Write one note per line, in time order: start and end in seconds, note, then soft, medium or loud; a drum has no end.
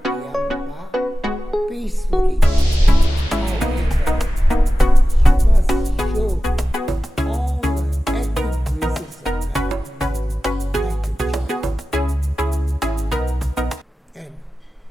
0.05 0.46 B3 medium
0.05 0.47 C#4 medium
0.05 0.47 F#4 loud
0.34 0.48 C#5 medium
0.50 0.67 B3 medium
0.50 0.67 C#4 medium
0.50 0.67 F#4 medium
0.94 1.12 B3 medium
0.94 1.12 C#4 medium
0.94 1.12 F#4 medium
0.94 1.07 B4 medium
1.24 2.33 G#3 medium
1.24 2.34 B3 medium
1.24 2.34 F#4 loud
1.53 1.66 G#4 medium
2.13 2.26 F#4 medium
2.42 2.82 C#2 loud
2.42 2.61 G#3 medium
2.42 2.61 C#4 medium
2.42 2.61 E4 loud
2.42 cajon bass loud
2.42 downlifter medium
2.42 shaker medium
2.58 shaker medium
2.72 shaker medium
2.88 3.26 C#2 medium
2.88 3.28 G#3 medium
2.88 3.28 C#4 medium
2.88 3.28 E4 medium
2.88 cajon bass medium
2.88 shaker medium
3.02 cajon slap soft
3.02 shaker medium
3.17 shaker soft
3.31 3.63 G#1 medium
3.31 3.59 G#3 medium
3.31 3.59 C#4 medium
3.31 3.59 E4 medium
3.31 cajon slap loud
3.31 shaker medium
3.47 shaker medium
3.61 4.00 B1 loud
3.61 4.03 A#3 medium
3.61 4.03 B3 medium
3.61 4.03 D#4 loud
3.61 cajon bass medium
3.61 shaker medium
3.77 shaker soft
3.91 cajon bass medium
3.91 cajon slap medium
3.91 shaker medium
4.07 4.19 A#1 medium
4.07 4.23 A#3 medium
4.07 4.24 B3 medium
4.07 4.24 D#4 medium
4.07 shaker medium
4.21 cajon slap loud
4.21 shaker medium
4.36 shaker medium
4.50 4.76 E1 medium
4.50 4.68 A#3 medium
4.50 4.69 B3 medium
4.50 4.69 D#4 medium
4.50 shaker soft
4.66 shaker medium
4.80 5.06 F#1 loud
4.80 4.98 B3 medium
4.80 4.98 C#4 medium
4.80 4.99 F#4 loud
4.80 cajon bass loud
4.80 shaker medium
4.96 shaker medium
5.10 shaker medium
5.25 5.63 G#1 medium
5.25 5.66 B3 medium
5.25 5.66 C#4 medium
5.25 5.66 F#4 medium
5.25 cajon bass medium
5.25 shaker medium
5.39 cajon slap soft
5.39 shaker medium
5.55 shaker soft
5.69 6.00 F#1 medium
5.69 5.97 B3 medium
5.69 5.97 C#4 medium
5.69 5.97 F#4 medium
5.69 cajon slap loud
5.69 shaker medium
5.85 shaker medium
5.99 6.38 G#1 loud
5.99 6.40 B3 medium
5.99 6.41 F#4 medium
5.99 6.41 G#4 loud
5.99 cajon bass loud
5.99 shaker medium
6.15 shaker soft
6.29 shaker medium
6.44 6.70 B1 medium
6.44 6.61 B3 medium
6.44 6.61 F#4 medium
6.44 6.61 G#4 medium
6.44 shaker medium
6.58 cajon slap loud
6.58 shaker medium
6.74 6.91 B3 medium
6.74 6.91 F#4 medium
6.74 6.91 G#4 medium
6.74 shaker medium
6.88 7.02 G#1 loud
6.88 cajon bass medium
6.88 high timbale medium
6.88 shaker soft
7.04 cajon slap medium
7.04 shaker medium
7.18 7.57 C#2 loud
7.18 7.36 C#4 medium
7.18 7.36 E4 medium
7.18 7.36 G#4 loud
7.18 cajon bass loud
7.18 shaker medium
7.33 shaker medium
7.47 shaker medium
7.63 8.01 C#2 medium
7.63 8.03 C#4 medium
7.63 8.04 E4 medium
7.63 8.04 G#4 medium
7.63 cajon bass medium
7.63 shaker medium
7.77 cajon slap soft
7.77 shaker medium
7.92 shaker soft
8.07 8.38 G#1 medium
8.07 8.34 C#4 medium
8.07 8.34 E4 medium
8.07 8.35 G#4 medium
8.07 cajon slap loud
8.07 shaker medium
8.23 shaker medium
8.36 8.76 B1 loud
8.36 8.78 B3 medium
8.36 8.78 D#4 medium
8.36 8.78 A#4 loud
8.36 cajon bass medium
8.36 shaker medium
8.52 shaker soft
8.66 cajon bass medium
8.66 cajon slap medium
8.66 shaker medium
8.82 8.94 A#1 medium
8.82 8.99 B3 medium
8.82 8.99 D#4 medium
8.82 8.99 A#4 medium
8.82 shaker medium
8.96 cajon slap loud
8.96 shaker medium
9.12 shaker soft
9.25 9.51 E1 medium
9.25 9.44 B3 medium
9.25 9.44 D#4 medium
9.25 9.44 A#4 medium
9.25 shaker soft
9.41 shaker medium
9.55 9.81 F#1 loud
9.55 9.74 C#4 medium
9.55 9.74 F#4 medium
9.55 9.74 B4 loud
9.55 cajon bass loud
9.55 shaker medium
9.71 high timbale medium
9.71 shaker medium
9.85 shaker medium
10.01 10.38 G#1 medium
10.01 10.41 C#4 medium
10.01 10.41 F#4 medium
10.01 10.41 B4 medium
10.01 cajon bass loud
10.01 shaker medium
10.15 cajon slap soft
10.15 shaker medium
10.30 shaker soft
10.44 10.76 F#1 medium
10.44 10.72 C#4 medium
10.44 10.72 F#4 medium
10.44 10.72 B4 medium
10.44 cajon slap loud
10.44 shaker medium
10.60 shaker medium
10.74 11.13 G#1 loud
10.74 11.16 B3 medium
10.74 11.16 F#4 medium
10.74 11.16 G#4 loud
10.74 cajon bass medium
10.74 shaker medium
10.90 shaker soft
11.04 cajon slap medium
11.04 shaker medium
11.19 11.45 B1 medium
11.19 11.36 B3 medium
11.19 11.36 F#4 medium
11.19 11.37 G#4 medium
11.19 cajon bass medium
11.19 shaker medium
11.33 cajon slap loud
11.33 high timbale soft
11.33 shaker medium
11.49 11.66 B3 medium
11.49 11.66 F#4 medium
11.49 11.66 G#4 medium
11.49 shaker medium
11.63 11.77 G#1 loud
11.63 cajon bass medium
11.63 high timbale medium
11.63 shaker soft
11.79 cajon slap medium
11.79 shaker medium
11.93 12.32 C#2 loud
11.93 12.11 C#4 medium
11.93 12.11 E4 medium
11.93 12.11 G#4 loud
11.93 cajon slap soft
11.93 shaker medium
12.09 shaker medium
12.23 shaker medium
12.38 12.76 C#2 medium
12.38 12.79 C#4 medium
12.38 12.79 E4 medium
12.38 12.79 G#4 medium
12.38 shaker medium
12.52 cajon slap soft
12.52 shaker medium
12.68 shaker soft
12.82 13.13 G#1 medium
12.82 13.09 C#4 medium
12.82 13.10 E4 medium
12.82 13.10 G#4 medium
12.82 cajon slap loud
12.82 shaker medium
12.98 shaker medium
13.11 13.51 B1 loud
13.11 13.53 B3 loud
13.11 13.53 D#4 medium
13.11 13.54 A#4 loud
13.11 cajon bass medium
13.11 shaker medium
13.27 shaker soft
13.41 cajon bass medium
13.41 cajon slap medium
13.41 shaker medium
13.57 13.69 A#1 medium
13.57 13.74 B3 medium
13.57 13.74 D#4 medium
13.57 13.74 A#4 medium
13.57 shaker medium
13.71 cajon slap loud
13.71 shaker medium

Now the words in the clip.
Myanmar peacefully. However, you must show all the ethnic races of the country Mm. Like to join it. And